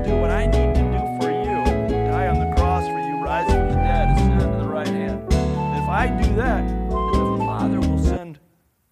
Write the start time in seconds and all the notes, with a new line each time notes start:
Already playing: E3 G#4 B4 D5 F#5
0.06 E1 B3 D4 G#4 E5, closed hi-hat
0.30 closed hi-hat
0.52 B1 B3 D4 G#4, kick, cross-stick, closed hi-hat
0.74 B1 B2 B3 D4 G#4, kick, closed hi-hat
0.79 F#5
0.98 closed hi-hat
1.21 B3 D4 G#4, cross-stick, closed hi-hat
1.43 G#5, kick, closed hi-hat
1.64 A1 A3 C#4 E4 G#4 B4 C#5, kick, cross-stick, closed hi-hat
1.69 E5
1.88 A1 C#4 E4 G#4, closed hi-hat
1.92 F#5
2.12 closed hi-hat
2.34 E2, kick, closed hi-hat
2.57 E2 E3 C#4 E4 G#4, kick, cross-stick, closed hi-hat
2.61 G#5
2.80 closed hi-hat
3.03 closed hi-hat
3.23 G#4 B4 C#5 E5, kick, closed hi-hat
3.29 A5
3.45 E1 E3 B3 D4 G4 B4 D5, kick, cross-stick, closed hi-hat
3.49 G4 F#6
3.54 F#5
3.70 E1, closed hi-hat
3.75 G5
3.94 closed hi-hat
4.17 B1 G3 C#4 E4, kick, cross-stick, closed hi-hat
4.36 A1 A2 G4 B4, closed hi-hat
4.40 C#5 E5, kick
4.62 closed hi-hat
4.85 G3 C#4 E4, cross-stick, closed hi-hat
5.08 kick, closed hi-hat
5.27 D2 D3 F#3 F#4 A4, kick, cross-stick, crash
5.31 B3 E4 B4 E5
5.54 A5, closed hi-hat
5.76 closed hi-hat
5.99 A1 F#3 B3 E4 F#5, kick, closed hi-hat
6.22 A1 A2, kick, cross-stick, closed hi-hat
6.44 A1 F#3 B3 E4, closed hi-hat
6.68 closed hi-hat
6.89 F#4 A4 B4 E5, kick, closed hi-hat
6.94 C6
7.10 A1 A2 G3 G4 B4 C5, kick, cross-stick, closed hi-hat
7.14 C4 D#4 D#5
7.36 A5, closed hi-hat
7.59 G3 C4 D#4, closed hi-hat
7.82 D#2, kick, cross-stick, closed hi-hat
8.03 G#1 G#2 F#3 C4 F4 A#4 C5, kick, closed hi-hat
8.08 F5